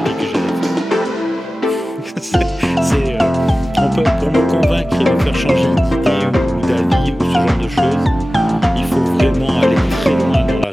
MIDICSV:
0, 0, Header, 1, 7, 480
1, 0, Start_track
1, 0, Key_signature, -1, "major"
1, 0, Tempo, 571429
1, 49, Time_signature, 4, 2, 24, 8
1, 8938, End_track
2, 0, Start_track
2, 0, Title_t, "Synth pluck"
2, 0, Program_c, 0, 84
2, 1966, Note_on_c, 0, 77, 105
2, 2167, Note_off_c, 0, 77, 0
2, 2329, Note_on_c, 0, 76, 89
2, 2429, Note_off_c, 0, 76, 0
2, 2689, Note_on_c, 0, 76, 83
2, 2889, Note_off_c, 0, 76, 0
2, 2929, Note_on_c, 0, 79, 85
2, 3129, Note_off_c, 0, 79, 0
2, 3167, Note_on_c, 0, 77, 86
2, 3267, Note_off_c, 0, 77, 0
2, 3411, Note_on_c, 0, 76, 88
2, 3748, Note_off_c, 0, 76, 0
2, 3889, Note_on_c, 0, 74, 110
2, 4089, Note_off_c, 0, 74, 0
2, 4251, Note_on_c, 0, 72, 86
2, 4350, Note_off_c, 0, 72, 0
2, 4610, Note_on_c, 0, 72, 80
2, 4810, Note_off_c, 0, 72, 0
2, 4849, Note_on_c, 0, 76, 95
2, 5049, Note_off_c, 0, 76, 0
2, 5091, Note_on_c, 0, 74, 85
2, 5190, Note_off_c, 0, 74, 0
2, 5329, Note_on_c, 0, 72, 83
2, 5667, Note_off_c, 0, 72, 0
2, 5809, Note_on_c, 0, 79, 103
2, 6009, Note_off_c, 0, 79, 0
2, 6172, Note_on_c, 0, 77, 87
2, 6271, Note_off_c, 0, 77, 0
2, 6531, Note_on_c, 0, 77, 83
2, 6730, Note_off_c, 0, 77, 0
2, 6769, Note_on_c, 0, 81, 84
2, 6969, Note_off_c, 0, 81, 0
2, 7009, Note_on_c, 0, 79, 88
2, 7109, Note_off_c, 0, 79, 0
2, 7249, Note_on_c, 0, 77, 87
2, 7587, Note_off_c, 0, 77, 0
2, 7725, Note_on_c, 0, 74, 108
2, 7927, Note_off_c, 0, 74, 0
2, 8086, Note_on_c, 0, 72, 82
2, 8187, Note_off_c, 0, 72, 0
2, 8449, Note_on_c, 0, 72, 75
2, 8649, Note_off_c, 0, 72, 0
2, 8686, Note_on_c, 0, 76, 89
2, 8887, Note_off_c, 0, 76, 0
2, 8938, End_track
3, 0, Start_track
3, 0, Title_t, "Synth stab"
3, 0, Program_c, 1, 62
3, 43, Note_on_c, 1, 60, 91
3, 44, Note_on_c, 1, 64, 81
3, 46, Note_on_c, 1, 67, 85
3, 48, Note_on_c, 1, 69, 101
3, 534, Note_off_c, 1, 60, 0
3, 535, Note_off_c, 1, 64, 0
3, 536, Note_off_c, 1, 67, 0
3, 537, Note_off_c, 1, 69, 0
3, 762, Note_on_c, 1, 60, 100
3, 764, Note_on_c, 1, 64, 94
3, 766, Note_on_c, 1, 67, 96
3, 767, Note_on_c, 1, 69, 118
3, 1172, Note_off_c, 1, 60, 0
3, 1173, Note_off_c, 1, 64, 0
3, 1174, Note_off_c, 1, 67, 0
3, 1175, Note_off_c, 1, 69, 0
3, 1364, Note_on_c, 1, 60, 99
3, 1365, Note_on_c, 1, 64, 85
3, 1367, Note_on_c, 1, 67, 87
3, 1369, Note_on_c, 1, 69, 110
3, 1773, Note_off_c, 1, 60, 0
3, 1774, Note_off_c, 1, 64, 0
3, 1775, Note_off_c, 1, 67, 0
3, 1776, Note_off_c, 1, 69, 0
3, 1964, Note_on_c, 1, 60, 77
3, 1966, Note_on_c, 1, 64, 71
3, 1967, Note_on_c, 1, 65, 74
3, 1967, Note_on_c, 1, 69, 71
3, 1969, Note_on_c, 1, 72, 85
3, 2618, Note_off_c, 1, 60, 0
3, 2618, Note_off_c, 1, 64, 0
3, 2619, Note_off_c, 1, 65, 0
3, 2619, Note_off_c, 1, 69, 0
3, 2620, Note_off_c, 1, 72, 0
3, 3645, Note_on_c, 1, 60, 89
3, 3646, Note_on_c, 1, 64, 78
3, 3647, Note_on_c, 1, 67, 76
3, 3648, Note_on_c, 1, 70, 79
3, 3650, Note_on_c, 1, 72, 95
3, 4127, Note_off_c, 1, 60, 0
3, 4127, Note_off_c, 1, 64, 0
3, 4128, Note_off_c, 1, 67, 0
3, 4128, Note_off_c, 1, 70, 0
3, 4129, Note_off_c, 1, 72, 0
3, 4245, Note_on_c, 1, 60, 78
3, 4246, Note_on_c, 1, 64, 72
3, 4247, Note_on_c, 1, 67, 73
3, 4249, Note_on_c, 1, 70, 72
3, 4249, Note_on_c, 1, 74, 89
3, 4409, Note_off_c, 1, 60, 0
3, 4410, Note_off_c, 1, 64, 0
3, 4410, Note_off_c, 1, 67, 0
3, 4411, Note_off_c, 1, 70, 0
3, 4412, Note_off_c, 1, 74, 0
3, 4486, Note_on_c, 1, 60, 84
3, 4487, Note_on_c, 1, 64, 76
3, 4489, Note_on_c, 1, 67, 79
3, 4490, Note_on_c, 1, 70, 77
3, 4490, Note_on_c, 1, 72, 91
3, 4813, Note_off_c, 1, 60, 0
3, 4813, Note_off_c, 1, 64, 0
3, 4814, Note_off_c, 1, 67, 0
3, 4815, Note_off_c, 1, 70, 0
3, 4815, Note_off_c, 1, 72, 0
3, 4966, Note_on_c, 1, 60, 81
3, 4967, Note_on_c, 1, 64, 76
3, 4967, Note_on_c, 1, 67, 73
3, 4969, Note_on_c, 1, 70, 71
3, 4970, Note_on_c, 1, 72, 89
3, 5211, Note_off_c, 1, 60, 0
3, 5212, Note_off_c, 1, 64, 0
3, 5212, Note_off_c, 1, 67, 0
3, 5213, Note_off_c, 1, 70, 0
3, 5213, Note_off_c, 1, 72, 0
3, 5325, Note_on_c, 1, 60, 88
3, 5327, Note_on_c, 1, 64, 81
3, 5328, Note_on_c, 1, 67, 80
3, 5328, Note_on_c, 1, 70, 80
3, 5329, Note_on_c, 1, 72, 101
3, 5653, Note_off_c, 1, 60, 0
3, 5653, Note_off_c, 1, 64, 0
3, 5654, Note_off_c, 1, 67, 0
3, 5654, Note_off_c, 1, 70, 0
3, 5655, Note_off_c, 1, 72, 0
3, 5806, Note_on_c, 1, 60, 73
3, 5807, Note_on_c, 1, 62, 74
3, 5808, Note_on_c, 1, 65, 71
3, 5808, Note_on_c, 1, 69, 70
3, 5810, Note_on_c, 1, 72, 86
3, 6459, Note_off_c, 1, 60, 0
3, 6459, Note_off_c, 1, 62, 0
3, 6460, Note_off_c, 1, 65, 0
3, 6460, Note_off_c, 1, 69, 0
3, 6460, Note_off_c, 1, 72, 0
3, 7724, Note_on_c, 1, 60, 88
3, 7726, Note_on_c, 1, 64, 80
3, 7726, Note_on_c, 1, 67, 78
3, 7728, Note_on_c, 1, 69, 83
3, 7729, Note_on_c, 1, 72, 93
3, 7971, Note_off_c, 1, 60, 0
3, 7971, Note_off_c, 1, 64, 0
3, 7972, Note_off_c, 1, 67, 0
3, 7972, Note_off_c, 1, 69, 0
3, 7973, Note_off_c, 1, 72, 0
3, 8084, Note_on_c, 1, 60, 75
3, 8086, Note_on_c, 1, 64, 74
3, 8087, Note_on_c, 1, 67, 71
3, 8087, Note_on_c, 1, 69, 74
3, 8089, Note_on_c, 1, 72, 87
3, 8249, Note_off_c, 1, 60, 0
3, 8250, Note_off_c, 1, 64, 0
3, 8250, Note_off_c, 1, 67, 0
3, 8251, Note_off_c, 1, 69, 0
3, 8251, Note_off_c, 1, 72, 0
3, 8325, Note_on_c, 1, 60, 83
3, 8326, Note_on_c, 1, 64, 77
3, 8327, Note_on_c, 1, 67, 77
3, 8328, Note_on_c, 1, 69, 78
3, 8329, Note_on_c, 1, 74, 93
3, 8652, Note_off_c, 1, 60, 0
3, 8653, Note_off_c, 1, 64, 0
3, 8654, Note_off_c, 1, 67, 0
3, 8654, Note_off_c, 1, 69, 0
3, 8655, Note_off_c, 1, 74, 0
3, 8805, Note_on_c, 1, 60, 77
3, 8806, Note_on_c, 1, 64, 70
3, 8807, Note_on_c, 1, 67, 71
3, 8808, Note_on_c, 1, 69, 74
3, 8809, Note_on_c, 1, 72, 88
3, 8938, Note_off_c, 1, 60, 0
3, 8938, Note_off_c, 1, 64, 0
3, 8938, Note_off_c, 1, 67, 0
3, 8938, Note_off_c, 1, 69, 0
3, 8938, Note_off_c, 1, 72, 0
3, 8938, End_track
4, 0, Start_track
4, 0, Title_t, "Analog synth pad"
4, 0, Program_c, 2, 89
4, 0, Note_on_c, 2, 48, 84
4, 0, Note_on_c, 2, 57, 79
4, 45, Note_on_c, 2, 55, 79
4, 46, Note_on_c, 2, 64, 97
4, 1934, Note_off_c, 2, 48, 0
4, 1935, Note_off_c, 2, 57, 0
4, 1948, Note_off_c, 2, 55, 0
4, 1948, Note_off_c, 2, 64, 0
4, 1966, Note_on_c, 2, 53, 80
4, 1967, Note_on_c, 2, 48, 87
4, 1967, Note_on_c, 2, 57, 82
4, 1967, Note_on_c, 2, 76, 96
4, 3631, Note_off_c, 2, 48, 0
4, 3631, Note_off_c, 2, 53, 0
4, 3631, Note_off_c, 2, 57, 0
4, 3647, Note_on_c, 2, 55, 81
4, 3648, Note_on_c, 2, 48, 90
4, 3648, Note_on_c, 2, 58, 78
4, 5774, Note_off_c, 2, 76, 0
4, 5786, Note_off_c, 2, 55, 0
4, 5787, Note_off_c, 2, 58, 0
4, 5810, Note_on_c, 2, 53, 81
4, 5810, Note_on_c, 2, 57, 77
4, 5810, Note_on_c, 2, 62, 98
4, 7694, Note_off_c, 2, 48, 0
4, 7710, Note_off_c, 2, 53, 0
4, 7710, Note_off_c, 2, 62, 0
4, 7729, Note_on_c, 2, 76, 98
4, 7730, Note_on_c, 2, 48, 87
4, 7730, Note_on_c, 2, 55, 79
4, 8938, Note_off_c, 2, 48, 0
4, 8938, Note_off_c, 2, 55, 0
4, 8938, Note_off_c, 2, 57, 0
4, 8938, Note_off_c, 2, 76, 0
4, 8938, End_track
5, 0, Start_track
5, 0, Title_t, "Slap bass"
5, 0, Program_c, 3, 36
5, 0, Note_on_c, 3, 33, 91
5, 172, Note_off_c, 3, 33, 0
5, 288, Note_on_c, 3, 41, 98
5, 653, Note_off_c, 3, 41, 0
5, 767, Note_on_c, 3, 41, 101
5, 859, Note_off_c, 3, 41, 0
5, 2209, Note_on_c, 3, 41, 101
5, 2573, Note_off_c, 3, 41, 0
5, 2689, Note_on_c, 3, 41, 95
5, 3053, Note_off_c, 3, 41, 0
5, 3169, Note_on_c, 3, 36, 99
5, 3351, Note_off_c, 3, 36, 0
5, 3409, Note_on_c, 3, 41, 100
5, 3591, Note_off_c, 3, 41, 0
5, 3650, Note_on_c, 3, 41, 106
5, 4014, Note_off_c, 3, 41, 0
5, 4129, Note_on_c, 3, 41, 105
5, 4493, Note_off_c, 3, 41, 0
5, 4611, Note_on_c, 3, 41, 100
5, 4974, Note_off_c, 3, 41, 0
5, 5090, Note_on_c, 3, 43, 101
5, 5271, Note_off_c, 3, 43, 0
5, 5329, Note_on_c, 3, 41, 96
5, 5511, Note_off_c, 3, 41, 0
5, 5569, Note_on_c, 3, 41, 97
5, 5933, Note_off_c, 3, 41, 0
5, 6050, Note_on_c, 3, 41, 105
5, 6414, Note_off_c, 3, 41, 0
5, 6529, Note_on_c, 3, 41, 101
5, 6893, Note_off_c, 3, 41, 0
5, 7008, Note_on_c, 3, 33, 96
5, 7190, Note_off_c, 3, 33, 0
5, 7247, Note_on_c, 3, 41, 94
5, 7430, Note_off_c, 3, 41, 0
5, 7488, Note_on_c, 3, 41, 106
5, 7852, Note_off_c, 3, 41, 0
5, 7967, Note_on_c, 3, 41, 104
5, 8332, Note_off_c, 3, 41, 0
5, 8446, Note_on_c, 3, 41, 97
5, 8811, Note_off_c, 3, 41, 0
5, 8938, End_track
6, 0, Start_track
6, 0, Title_t, "Riser"
6, 0, Program_c, 4, 103
6, 0, Note_on_c, 4, 60, 75
6, 1007, Note_off_c, 4, 60, 0
6, 8938, End_track
7, 0, Start_track
7, 0, Title_t, "Drums"
7, 48, Note_on_c, 9, 36, 123
7, 49, Note_on_c, 9, 38, 108
7, 49, Note_on_c, 9, 54, 45
7, 49, Note_on_c, 9, 82, 76
7, 132, Note_off_c, 9, 36, 0
7, 133, Note_off_c, 9, 38, 0
7, 133, Note_off_c, 9, 54, 0
7, 133, Note_off_c, 9, 82, 0
7, 169, Note_on_c, 9, 38, 108
7, 169, Note_on_c, 9, 42, 61
7, 169, Note_on_c, 9, 82, 63
7, 253, Note_off_c, 9, 38, 0
7, 253, Note_off_c, 9, 42, 0
7, 253, Note_off_c, 9, 82, 0
7, 288, Note_on_c, 9, 54, 53
7, 289, Note_on_c, 9, 46, 71
7, 289, Note_on_c, 9, 82, 53
7, 290, Note_on_c, 9, 38, 114
7, 372, Note_off_c, 9, 54, 0
7, 373, Note_off_c, 9, 46, 0
7, 373, Note_off_c, 9, 82, 0
7, 374, Note_off_c, 9, 38, 0
7, 407, Note_on_c, 9, 42, 71
7, 407, Note_on_c, 9, 82, 71
7, 409, Note_on_c, 9, 38, 110
7, 491, Note_off_c, 9, 42, 0
7, 491, Note_off_c, 9, 82, 0
7, 493, Note_off_c, 9, 38, 0
7, 528, Note_on_c, 9, 38, 116
7, 528, Note_on_c, 9, 82, 73
7, 529, Note_on_c, 9, 54, 97
7, 612, Note_off_c, 9, 38, 0
7, 612, Note_off_c, 9, 82, 0
7, 613, Note_off_c, 9, 54, 0
7, 647, Note_on_c, 9, 42, 66
7, 647, Note_on_c, 9, 82, 65
7, 648, Note_on_c, 9, 38, 118
7, 731, Note_off_c, 9, 42, 0
7, 731, Note_off_c, 9, 82, 0
7, 732, Note_off_c, 9, 38, 0
7, 767, Note_on_c, 9, 46, 74
7, 767, Note_on_c, 9, 82, 52
7, 769, Note_on_c, 9, 54, 51
7, 851, Note_off_c, 9, 46, 0
7, 851, Note_off_c, 9, 82, 0
7, 853, Note_off_c, 9, 54, 0
7, 886, Note_on_c, 9, 42, 85
7, 886, Note_on_c, 9, 54, 35
7, 886, Note_on_c, 9, 82, 86
7, 970, Note_off_c, 9, 42, 0
7, 970, Note_off_c, 9, 54, 0
7, 970, Note_off_c, 9, 82, 0
7, 1968, Note_on_c, 9, 36, 117
7, 1968, Note_on_c, 9, 49, 106
7, 1968, Note_on_c, 9, 82, 79
7, 2052, Note_off_c, 9, 36, 0
7, 2052, Note_off_c, 9, 49, 0
7, 2052, Note_off_c, 9, 82, 0
7, 2087, Note_on_c, 9, 42, 60
7, 2087, Note_on_c, 9, 82, 61
7, 2171, Note_off_c, 9, 42, 0
7, 2171, Note_off_c, 9, 82, 0
7, 2207, Note_on_c, 9, 46, 75
7, 2207, Note_on_c, 9, 82, 54
7, 2291, Note_off_c, 9, 46, 0
7, 2291, Note_off_c, 9, 82, 0
7, 2326, Note_on_c, 9, 42, 72
7, 2326, Note_on_c, 9, 82, 70
7, 2410, Note_off_c, 9, 42, 0
7, 2410, Note_off_c, 9, 82, 0
7, 2448, Note_on_c, 9, 39, 124
7, 2448, Note_on_c, 9, 82, 69
7, 2449, Note_on_c, 9, 36, 110
7, 2455, Note_on_c, 9, 38, 102
7, 2532, Note_off_c, 9, 39, 0
7, 2532, Note_off_c, 9, 82, 0
7, 2533, Note_off_c, 9, 36, 0
7, 2539, Note_off_c, 9, 38, 0
7, 2568, Note_on_c, 9, 42, 64
7, 2568, Note_on_c, 9, 82, 64
7, 2652, Note_off_c, 9, 42, 0
7, 2652, Note_off_c, 9, 82, 0
7, 2691, Note_on_c, 9, 46, 76
7, 2691, Note_on_c, 9, 82, 52
7, 2775, Note_off_c, 9, 46, 0
7, 2775, Note_off_c, 9, 82, 0
7, 2809, Note_on_c, 9, 42, 83
7, 2809, Note_on_c, 9, 82, 85
7, 2893, Note_off_c, 9, 42, 0
7, 2893, Note_off_c, 9, 82, 0
7, 2927, Note_on_c, 9, 36, 116
7, 2928, Note_on_c, 9, 82, 63
7, 3011, Note_off_c, 9, 36, 0
7, 3012, Note_off_c, 9, 82, 0
7, 3051, Note_on_c, 9, 42, 46
7, 3051, Note_on_c, 9, 82, 47
7, 3135, Note_off_c, 9, 42, 0
7, 3135, Note_off_c, 9, 82, 0
7, 3170, Note_on_c, 9, 46, 71
7, 3170, Note_on_c, 9, 82, 47
7, 3254, Note_off_c, 9, 46, 0
7, 3254, Note_off_c, 9, 82, 0
7, 3292, Note_on_c, 9, 42, 84
7, 3292, Note_on_c, 9, 82, 85
7, 3376, Note_off_c, 9, 42, 0
7, 3376, Note_off_c, 9, 82, 0
7, 3409, Note_on_c, 9, 36, 110
7, 3411, Note_on_c, 9, 39, 119
7, 3411, Note_on_c, 9, 82, 83
7, 3418, Note_on_c, 9, 38, 96
7, 3493, Note_off_c, 9, 36, 0
7, 3495, Note_off_c, 9, 39, 0
7, 3495, Note_off_c, 9, 82, 0
7, 3502, Note_off_c, 9, 38, 0
7, 3528, Note_on_c, 9, 42, 54
7, 3528, Note_on_c, 9, 82, 55
7, 3612, Note_off_c, 9, 42, 0
7, 3612, Note_off_c, 9, 82, 0
7, 3650, Note_on_c, 9, 46, 68
7, 3650, Note_on_c, 9, 82, 50
7, 3734, Note_off_c, 9, 46, 0
7, 3734, Note_off_c, 9, 82, 0
7, 3772, Note_on_c, 9, 42, 68
7, 3772, Note_on_c, 9, 82, 71
7, 3856, Note_off_c, 9, 42, 0
7, 3856, Note_off_c, 9, 82, 0
7, 3890, Note_on_c, 9, 36, 116
7, 3890, Note_on_c, 9, 82, 79
7, 3974, Note_off_c, 9, 36, 0
7, 3974, Note_off_c, 9, 82, 0
7, 4010, Note_on_c, 9, 42, 61
7, 4010, Note_on_c, 9, 82, 62
7, 4094, Note_off_c, 9, 42, 0
7, 4094, Note_off_c, 9, 82, 0
7, 4130, Note_on_c, 9, 46, 76
7, 4130, Note_on_c, 9, 82, 55
7, 4214, Note_off_c, 9, 46, 0
7, 4214, Note_off_c, 9, 82, 0
7, 4249, Note_on_c, 9, 42, 69
7, 4249, Note_on_c, 9, 82, 68
7, 4333, Note_off_c, 9, 42, 0
7, 4333, Note_off_c, 9, 82, 0
7, 4370, Note_on_c, 9, 36, 116
7, 4370, Note_on_c, 9, 39, 127
7, 4370, Note_on_c, 9, 82, 73
7, 4377, Note_on_c, 9, 38, 106
7, 4454, Note_off_c, 9, 36, 0
7, 4454, Note_off_c, 9, 39, 0
7, 4454, Note_off_c, 9, 82, 0
7, 4461, Note_off_c, 9, 38, 0
7, 4490, Note_on_c, 9, 42, 63
7, 4490, Note_on_c, 9, 82, 64
7, 4574, Note_off_c, 9, 42, 0
7, 4574, Note_off_c, 9, 82, 0
7, 4610, Note_on_c, 9, 46, 75
7, 4610, Note_on_c, 9, 82, 55
7, 4694, Note_off_c, 9, 46, 0
7, 4694, Note_off_c, 9, 82, 0
7, 4729, Note_on_c, 9, 42, 82
7, 4729, Note_on_c, 9, 82, 87
7, 4813, Note_off_c, 9, 42, 0
7, 4813, Note_off_c, 9, 82, 0
7, 4847, Note_on_c, 9, 36, 114
7, 4848, Note_on_c, 9, 82, 65
7, 4931, Note_off_c, 9, 36, 0
7, 4932, Note_off_c, 9, 82, 0
7, 4971, Note_on_c, 9, 42, 49
7, 4971, Note_on_c, 9, 82, 46
7, 5055, Note_off_c, 9, 42, 0
7, 5055, Note_off_c, 9, 82, 0
7, 5091, Note_on_c, 9, 46, 68
7, 5091, Note_on_c, 9, 82, 48
7, 5175, Note_off_c, 9, 46, 0
7, 5175, Note_off_c, 9, 82, 0
7, 5212, Note_on_c, 9, 42, 85
7, 5212, Note_on_c, 9, 82, 85
7, 5296, Note_off_c, 9, 42, 0
7, 5296, Note_off_c, 9, 82, 0
7, 5329, Note_on_c, 9, 36, 108
7, 5330, Note_on_c, 9, 82, 85
7, 5331, Note_on_c, 9, 39, 122
7, 5338, Note_on_c, 9, 38, 97
7, 5413, Note_off_c, 9, 36, 0
7, 5414, Note_off_c, 9, 82, 0
7, 5415, Note_off_c, 9, 39, 0
7, 5422, Note_off_c, 9, 38, 0
7, 5447, Note_on_c, 9, 42, 56
7, 5447, Note_on_c, 9, 82, 56
7, 5531, Note_off_c, 9, 42, 0
7, 5531, Note_off_c, 9, 82, 0
7, 5570, Note_on_c, 9, 46, 72
7, 5570, Note_on_c, 9, 82, 49
7, 5654, Note_off_c, 9, 46, 0
7, 5654, Note_off_c, 9, 82, 0
7, 5690, Note_on_c, 9, 42, 72
7, 5690, Note_on_c, 9, 82, 69
7, 5774, Note_off_c, 9, 42, 0
7, 5774, Note_off_c, 9, 82, 0
7, 5809, Note_on_c, 9, 36, 120
7, 5809, Note_on_c, 9, 82, 81
7, 5893, Note_off_c, 9, 36, 0
7, 5893, Note_off_c, 9, 82, 0
7, 5928, Note_on_c, 9, 42, 62
7, 5928, Note_on_c, 9, 82, 63
7, 6012, Note_off_c, 9, 42, 0
7, 6012, Note_off_c, 9, 82, 0
7, 6048, Note_on_c, 9, 46, 75
7, 6048, Note_on_c, 9, 82, 54
7, 6132, Note_off_c, 9, 46, 0
7, 6132, Note_off_c, 9, 82, 0
7, 6167, Note_on_c, 9, 42, 70
7, 6167, Note_on_c, 9, 82, 76
7, 6251, Note_off_c, 9, 42, 0
7, 6251, Note_off_c, 9, 82, 0
7, 6288, Note_on_c, 9, 39, 127
7, 6288, Note_on_c, 9, 82, 74
7, 6289, Note_on_c, 9, 36, 116
7, 6296, Note_on_c, 9, 38, 98
7, 6372, Note_off_c, 9, 39, 0
7, 6372, Note_off_c, 9, 82, 0
7, 6373, Note_off_c, 9, 36, 0
7, 6380, Note_off_c, 9, 38, 0
7, 6408, Note_on_c, 9, 42, 65
7, 6408, Note_on_c, 9, 82, 65
7, 6492, Note_off_c, 9, 42, 0
7, 6492, Note_off_c, 9, 82, 0
7, 6530, Note_on_c, 9, 46, 76
7, 6530, Note_on_c, 9, 82, 54
7, 6614, Note_off_c, 9, 46, 0
7, 6614, Note_off_c, 9, 82, 0
7, 6648, Note_on_c, 9, 42, 83
7, 6648, Note_on_c, 9, 82, 83
7, 6732, Note_off_c, 9, 42, 0
7, 6732, Note_off_c, 9, 82, 0
7, 6767, Note_on_c, 9, 36, 111
7, 6768, Note_on_c, 9, 82, 67
7, 6851, Note_off_c, 9, 36, 0
7, 6852, Note_off_c, 9, 82, 0
7, 6890, Note_on_c, 9, 42, 48
7, 6890, Note_on_c, 9, 82, 48
7, 6974, Note_off_c, 9, 42, 0
7, 6974, Note_off_c, 9, 82, 0
7, 7010, Note_on_c, 9, 46, 68
7, 7010, Note_on_c, 9, 82, 51
7, 7094, Note_off_c, 9, 46, 0
7, 7094, Note_off_c, 9, 82, 0
7, 7132, Note_on_c, 9, 42, 82
7, 7132, Note_on_c, 9, 82, 87
7, 7216, Note_off_c, 9, 42, 0
7, 7216, Note_off_c, 9, 82, 0
7, 7248, Note_on_c, 9, 36, 114
7, 7250, Note_on_c, 9, 39, 120
7, 7250, Note_on_c, 9, 82, 82
7, 7257, Note_on_c, 9, 38, 99
7, 7332, Note_off_c, 9, 36, 0
7, 7334, Note_off_c, 9, 39, 0
7, 7334, Note_off_c, 9, 82, 0
7, 7341, Note_off_c, 9, 38, 0
7, 7368, Note_on_c, 9, 42, 58
7, 7368, Note_on_c, 9, 82, 55
7, 7452, Note_off_c, 9, 42, 0
7, 7452, Note_off_c, 9, 82, 0
7, 7489, Note_on_c, 9, 46, 70
7, 7489, Note_on_c, 9, 82, 52
7, 7573, Note_off_c, 9, 46, 0
7, 7573, Note_off_c, 9, 82, 0
7, 7610, Note_on_c, 9, 42, 72
7, 7610, Note_on_c, 9, 82, 70
7, 7694, Note_off_c, 9, 42, 0
7, 7694, Note_off_c, 9, 82, 0
7, 7728, Note_on_c, 9, 36, 121
7, 7729, Note_on_c, 9, 82, 77
7, 7812, Note_off_c, 9, 36, 0
7, 7813, Note_off_c, 9, 82, 0
7, 7848, Note_on_c, 9, 42, 62
7, 7848, Note_on_c, 9, 82, 60
7, 7932, Note_off_c, 9, 42, 0
7, 7932, Note_off_c, 9, 82, 0
7, 7968, Note_on_c, 9, 46, 73
7, 7968, Note_on_c, 9, 82, 57
7, 8052, Note_off_c, 9, 46, 0
7, 8052, Note_off_c, 9, 82, 0
7, 8088, Note_on_c, 9, 42, 73
7, 8088, Note_on_c, 9, 82, 76
7, 8172, Note_off_c, 9, 42, 0
7, 8172, Note_off_c, 9, 82, 0
7, 8208, Note_on_c, 9, 36, 115
7, 8209, Note_on_c, 9, 39, 122
7, 8209, Note_on_c, 9, 82, 70
7, 8216, Note_on_c, 9, 38, 104
7, 8292, Note_off_c, 9, 36, 0
7, 8293, Note_off_c, 9, 39, 0
7, 8293, Note_off_c, 9, 82, 0
7, 8300, Note_off_c, 9, 38, 0
7, 8328, Note_on_c, 9, 42, 63
7, 8328, Note_on_c, 9, 82, 62
7, 8412, Note_off_c, 9, 42, 0
7, 8412, Note_off_c, 9, 82, 0
7, 8450, Note_on_c, 9, 46, 74
7, 8450, Note_on_c, 9, 82, 52
7, 8534, Note_off_c, 9, 46, 0
7, 8534, Note_off_c, 9, 82, 0
7, 8567, Note_on_c, 9, 42, 80
7, 8567, Note_on_c, 9, 82, 85
7, 8651, Note_off_c, 9, 42, 0
7, 8651, Note_off_c, 9, 82, 0
7, 8685, Note_on_c, 9, 36, 116
7, 8687, Note_on_c, 9, 82, 62
7, 8769, Note_off_c, 9, 36, 0
7, 8771, Note_off_c, 9, 82, 0
7, 8810, Note_on_c, 9, 42, 51
7, 8810, Note_on_c, 9, 82, 48
7, 8894, Note_off_c, 9, 42, 0
7, 8894, Note_off_c, 9, 82, 0
7, 8938, End_track
0, 0, End_of_file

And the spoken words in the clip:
dit que j'allais faire. c'est, c'est, euh, on peut, pour me convaincre et me faire changer d'idée ou d'avis ou ce genre de choses, il faut vraiment aller très loin dans la